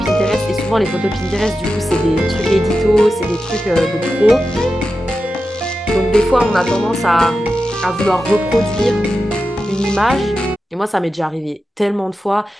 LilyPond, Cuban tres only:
\new Staff \with { instrumentName = "Cuban tres" } { \time 4/4 \key bes \minor \tempo 4 = 114 bes8 aes'4 c'4 ees'4 a'8 | c'4 f'4 aes'8 f'4 c'8~ | c'8 a'4 c'4 f'4 bes'8 | des'4 f'4 bes'8 g'4 ees'8~ |
ees'8 aes'4 f'4 aes'4 ges'8 | }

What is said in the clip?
Pinterest. Et souvent, les photos Pinterest, du coup, c'est des trucs édito, c'est des trucs euh, de pro. Donc, des fois, on a tendance à, à vouloir reproduire une image et moi, ça m'est déjà arrivé tellement de fois.